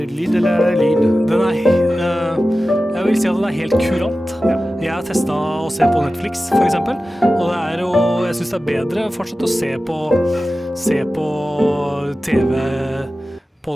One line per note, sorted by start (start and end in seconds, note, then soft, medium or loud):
0.00 0.22 A#2 medium
0.00 0.42 A#4 medium
0.25 0.93 A3 soft
0.25 0.93 D4 soft
0.25 0.94 F4 soft
0.43 0.61 D5 medium
0.59 0.78 C5 medium
0.79 0.97 A#4 medium
0.96 1.63 A3 soft
0.96 1.63 D4 soft
0.96 1.63 F4 soft
0.96 1.32 A4 medium
1.31 1.66 A#4 medium
1.65 2.33 F2 medium
1.65 2.69 C5 medium
2.36 3.01 A3 soft
2.36 3.01 C4 soft
2.36 3.01 G4 soft
2.68 3.72 D5 medium
3.04 3.68 A3 soft
3.04 3.69 C4 soft
3.04 3.69 G4 soft
3.72 4.40 E2 medium
3.72 4.42 C5 medium
4.42 5.09 G3 soft
4.42 5.09 C4 soft
4.42 5.09 G4 soft
4.42 5.12 E5 medium
5.14 5.79 G3 soft
5.14 5.80 C4 soft
5.14 5.80 G4 soft
5.82 6.50 F2 medium
5.82 6.52 F5 medium
6.52 7.19 G3 soft
6.52 7.19 C4 soft
6.52 7.19 A4 soft
6.52 7.22 G5 medium
7.22 7.89 G3 soft
7.22 7.89 C4 soft
7.22 7.90 A4 medium
7.22 7.93 F5 medium
7.94 8.64 A#2 medium
7.94 10.11 D5 medium
8.66 9.34 F3 soft
8.66 9.34 A#3 soft
8.66 9.34 A4 soft
9.39 10.07 F3 soft
9.39 10.07 A#3 soft
9.39 10.07 A4 medium
10.11 10.82 F2 medium
10.11 11.58 C5 medium
10.86 11.55 G3 soft
10.86 11.55 C4 soft
10.86 11.55 A4 soft
11.59 12.31 G3 soft
11.59 12.32 C4 soft
11.59 12.36 A4 medium
12.31 13.38 E2 soft
12.31 13.38 G3 soft
12.31 13.38 C4 soft
12.36 13.38 G4 medium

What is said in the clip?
lyd, eller er det lyd? Den er eh, Jeg vil si at det er helt kurant. Ja. Jeg har testa å se på Netflix, f.eks. Og det er jo Jeg syns det er bedre fortsatt å se på Se på TV på